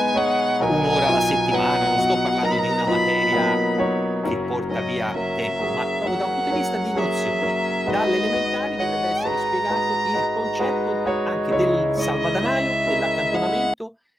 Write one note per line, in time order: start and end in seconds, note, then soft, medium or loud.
0.00 0.56 B1 medium
0.00 0.57 B2 medium
0.00 0.14 G#3 medium
0.00 0.15 B3 medium
0.00 0.15 D#4 medium
0.00 0.62 B4 loud
0.00 0.19 G#5 loud
0.14 0.58 G#3 medium
0.14 0.58 B3 medium
0.14 0.58 D#4 medium
0.14 0.59 C#5 medium
0.14 0.62 F#5 medium
0.60 4.20 B1 medium
0.60 4.21 B2 medium
0.60 1.04 F#3 medium
0.60 1.04 B3 medium
0.60 1.04 D#4 medium
0.60 1.04 A#4 medium
0.60 1.56 G#5 loud
1.05 1.49 F#3 medium
1.05 1.49 B3 medium
1.05 1.50 D#4 medium
1.05 1.50 F4 medium
1.51 1.94 F#3 medium
1.51 1.95 B3 medium
1.51 1.95 D#4 medium
1.51 1.95 B4 medium
1.51 2.46 F#5 loud
1.96 2.40 F#3 medium
1.96 2.40 B3 medium
1.96 2.40 D#4 medium
1.96 2.40 F#4 medium
2.41 2.85 F#3 medium
2.41 2.85 B3 medium
2.41 2.86 D#4 medium
2.41 2.86 A#4 medium
2.41 2.53 A#5 medium
2.51 2.60 B5 medium
2.58 2.89 A#5 medium
2.87 3.30 F#3 medium
2.87 3.31 B3 medium
2.87 3.31 D#4 medium
2.87 3.31 F4 medium
2.87 3.76 B5 loud
3.33 3.76 F#3 medium
3.33 3.77 A#3 loud
3.33 3.76 B3 medium
3.33 3.77 D#4 medium
3.78 4.21 F#3 medium
3.78 4.22 B3 medium
3.78 4.22 D#4 medium
3.78 4.22 C#5 medium
4.23 7.84 F#1 medium
4.23 7.84 F#2 medium
4.23 4.67 F#3 medium
4.23 4.67 A#3 medium
4.23 4.68 C#4 medium
4.23 4.68 A#4 medium
4.69 5.12 F#3 medium
4.69 5.13 A#3 soft
4.69 5.13 C#4 medium
4.69 5.14 A#4 medium
4.69 5.13 D#5 medium
5.14 5.58 F#3 medium
5.14 5.58 A#3 medium
5.14 5.58 C#4 medium
5.14 5.59 A#4 medium
5.14 6.08 E5 medium
5.59 6.03 F#3 medium
5.59 6.03 A#3 soft
5.59 6.04 C#4 medium
5.59 6.04 G#4 medium
6.05 6.48 F#3 medium
6.05 6.49 A#3 medium
6.05 6.49 C#4 medium
6.05 6.50 A#4 medium
6.05 7.00 F#5 medium
6.50 6.94 F#3 medium
6.50 6.94 A#3 medium
6.50 6.95 C#4 medium
6.50 6.95 C#5 medium
6.95 7.39 F#3 medium
6.95 7.40 A#3 medium
6.95 7.40 C#4 medium
6.95 7.40 G#4 medium
6.95 7.90 E5 medium
7.41 7.85 F#3 medium
7.41 7.85 A#3 medium
7.41 7.85 C#4 medium
7.41 7.86 A#4 medium
7.86 11.47 G#1 soft
7.86 11.47 G#2 medium
7.86 8.30 G#3 medium
7.86 8.30 D#4 medium
7.86 8.31 F#4 medium
7.86 8.31 B4 medium
7.86 8.81 D#5 medium
8.32 8.76 G#3 medium
8.32 8.76 D#4 medium
8.32 8.76 F#4 medium
8.32 8.77 B4 medium
8.77 9.21 G#3 medium
8.77 9.21 D#4 medium
8.77 9.22 F#4 medium
8.77 9.22 C#5 medium
8.77 9.27 F#5 medium
9.23 9.67 G#3 medium
9.23 9.67 D#4 medium
9.23 9.68 F#4 medium
9.23 9.68 B4 medium
9.23 11.07 A#5 medium
9.69 10.12 G#3 medium
9.69 10.13 D#4 medium
9.69 10.13 F#4 medium
9.69 10.13 B4 medium
10.14 10.57 G#3 medium
10.14 10.58 D#4 medium
10.14 10.58 F#4 medium
10.14 10.58 B4 medium
10.59 11.03 G#3 medium
10.59 11.03 D#4 medium
10.59 11.04 F#4 medium
10.59 11.04 B4 loud
11.05 11.49 G#3 medium
11.05 11.49 D#4 medium
11.05 11.49 F#4 medium
11.05 11.50 C#5 loud
11.50 13.74 C#2 medium
11.50 13.74 C#3 medium
11.50 11.94 G#3 medium
11.50 11.94 D#4 medium
11.50 11.95 E4 medium
11.50 11.95 C#5 loud
11.95 12.39 G#3 medium
11.95 12.39 D#4 medium
11.95 12.40 E4 medium
11.95 12.40 C#5 medium
12.00 12.47 D#5 medium
12.41 12.84 G#3 medium
12.41 12.85 C#4 medium
12.41 12.85 E4 medium
12.41 12.86 E5 medium
12.45 13.37 E5 medium
12.86 13.30 G#3 medium
12.86 13.30 C#4 medium
12.86 13.31 E4 medium
12.86 13.31 A#4 medium
13.32 13.74 G#3 medium
13.32 13.74 E4 medium
13.32 13.74 D#5 medium
13.32 13.74 E5 medium
13.32 13.74 F#5 loud